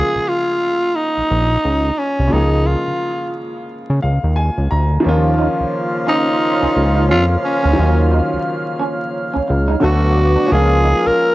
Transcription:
Already playing: grand piano C#3 F3 G#3 A#3 F4, tenor saxophone G#4
0.15 analog synth bass A#1
0.28 tenor saxophone F4
0.96 tenor saxophone D#4
1.17 analog synth bass A#1
1.31 analog synth bass A#1
1.65 analog synth bass C#2
1.98 tenor saxophone C#4
2.19 analog synth bass C2
2.27 grand piano C#3 F3
2.32 analog synth bass C#2, grand piano G#3 A#3, tenor saxophone D#4
2.36 grand piano G#4
2.66 tenor saxophone F4
2.88 analog synth bass C#3
3.90 analog synth bass C#3
4.02 analog synth bass C#2, grand piano F5
4.24 analog synth bass D#2
4.36 grand piano G#5
4.58 analog synth bass C#2
4.71 analog synth bass D2, grand piano A#5
5.00 horn section C#3 F3 A#3 F4, grand piano D#3 F3 A#3, analog synth pad C#5 F5 F6
5.06 analog synth bass D#2, grand piano F3 C#4 F4
5.39 clean electric guitar D#4
5.60 analog synth bass C#2
6.07 clean electric guitar C#4, tenor saxophone D#4
6.61 analog synth bass C#2, clean electric guitar C#4
6.75 analog synth bass C#2, muted clean electric guitar stroke
6.95 clean electric guitar D#4
7.09 analog synth bass F2, clean electric guitar C#4, tenor saxophone F4
7.43 tenor saxophone C#4, muted clean electric guitar stroke
7.63 analog synth bass D2, clean electric guitar C#4
7.73 grand piano D#3 F#3
7.77 analog synth bass D#2, grand piano A#3 C#4 F4
8.11 clean electric guitar D#4
8.33 analog synth bass C#2
8.79 clean electric guitar C#4
9.34 analog synth bass C#2, clean electric guitar C#4
9.48 analog synth bass C#2, muted clean electric guitar stroke
9.68 clean electric guitar D#4
9.80 analog synth bass D2, grand piano D3 F#3 A3 B3, horn section F#3 A3 D4 A4, clean electric guitar D4, tenor saxophone F#4, analog synth pad B4 D6
9.84 grand piano F#4
10.16 muted clean electric guitar stroke
10.36 clean electric guitar D4
10.46 grand piano F3 G#3 C#4, horn section F3 A#3 C#4 F4, analog synth pad A#4 F5 A#5
10.52 analog synth bass C#2, grand piano A#3 F4, tenor saxophone G#4
10.84 clean electric guitar D#4
11.06 analog synth bass C2, tenor saxophone A#4

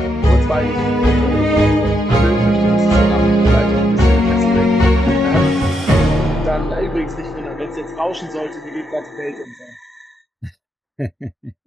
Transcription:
Already playing: trombone section D#3 F#3, cello section A#3, french horn section A#3, violin section A#4
0.22 double bass section G#1, trombone section G#3, french horn section B3, cello section B3, viola section G#4, violin section B4 D#5, taiko
0.50 double bass section G#1, viola section G#4, violin section B4 D#5
0.77 double bass section G#1, violin section G#4 B4, viola section G#4
1.03 double bass section G#1, viola section G#4, violin section B4 D#5, taiko
1.30 double bass section G#1, french horn section D#4, cello section D#4, viola section G#4, violin section B4 D#5
1.56 double bass section G#1, viola section G#4, violin section B4 D#5, taiko
1.83 double bass section G#1, french horn section G#3, cello section G#3, viola section G#4, violin section G#4 B4 D#5
2.10 double bass section A#1, trombone section F3 C#4, viola section F4 G#4, violin section A#4 C#5, taiko
2.36 double bass section A#1, viola section F4 G#4, violin section A#4 C#5
2.64 double bass section A#1, viola section F4 G#4, violin section G#4 A#4
2.91 double bass section A#1, viola section F4 G#4, violin section A#4 C#5, taiko
3.18 double bass section A#1, viola section F4 G#4, violin section A#4 C#5
3.45 double bass section A#1, viola section F4 G#4, violin section A#4 C#5, taiko
3.72 double bass section A#1, viola section F4 G#4, violin section A#4 C#5
3.98 double bass section F#1, trombone section F#3, french horn section A#3, cello section A#3, viola section F#4, violin section A#4 C#5, taiko, cymbal swell
4.26 double bass section F#1, viola section F#4, violin section A#4 C#5
4.54 double bass section F#1, viola section F#4, violin section F#4 A#4
4.80 double bass section F#1, viola section F#4, violin section A#4 C#5, taiko
5.07 double bass section F#1, french horn section C#4, cello section C#4, viola section F#4, violin section A#4 C#5, taiko high
5.34 double bass section F#1, viola section F#4, violin section A#4 C#5, taiko mid
5.61 double bass section F#1, viola section F#4, violin section A#4 C#5, taiko low
5.88 double bass section D#2, timpani D#3, cello section D#3, trombone section F#3 C#4, french horn section D#4, viola section F#4, violin section A#4 C#5 D#5, taiko low, tam-tam, impact

